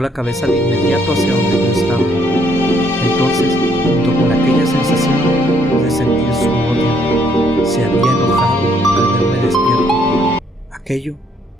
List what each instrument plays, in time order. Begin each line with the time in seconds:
0.24 string section G2 F3 A#4
0.47 felt piano G3 D4 F4 A#4
0.82 felt piano G3 D4 F4 A#4
1.17 felt piano G3 D4 F4 A#4
1.52 felt piano G3 D4 F4 A#4
1.75 felt piano G3 D4 F4 A#4
1.98 felt piano G3 C4 F4 A4
2.10 string section A2 G4
2.33 felt piano G3 C4 F4 A4
2.68 felt piano G3 C4 F4 A4
3.03 felt piano G3 C4 F4 A4
3.38 felt piano G3 C4 F4 A4
3.61 felt piano G3 C4 F4 A4
3.84 felt piano F3 C4 D4 A#4
3.96 string section D3 A#3 C4
4.19 felt piano F3 C4 D4 A#4
4.54 felt piano F3 C4 D4 A#4
4.89 felt piano F3 C4 D4 A#4
5.24 felt piano F3 C4 D4 A#4
5.47 felt piano F3 C4 D4 A#4
5.70 felt piano G3 A#3 D#4 A#4
5.82 string section D#2 A#2 G3
6.05 felt piano G3 A#3 D#4 A#4
6.40 felt piano G3 A#3 D#4 A#4
6.75 felt piano G3 A#3 D#4 A#4
7.10 felt piano G3 A#3 D#4 A#4
7.33 felt piano G3 A#3 D#4 A#4
7.56 felt piano G3 D4 F4 A#4
7.68 string section G2 F3 A#3
7.91 felt piano G3 D4 F4 A#4
8.03 synth bell D6
8.26 felt piano G3 D4 F4 A#4
8.38 synth bell A#5
8.61 felt piano G3 D4 F4 A#4
8.85 synth bell D6
8.96 felt piano G3 D4 F4 A#4, synth bell D6
9.19 felt piano G3 D4 F4 A#4
9.42 felt piano G3 C4 F4 A4
9.54 string section A2 G3, synth bell C6
9.66 synth bell C6
9.77 felt piano G3 C4 F4 A4
9.89 synth bell A5
10.12 felt piano G3 C4 F4 A4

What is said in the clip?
la cabeza de inmediato hacia donde yo estaba. Entonces, junto con aquella sensación, pude sentir su odio. Se había enojado al verme despierto. Aquello,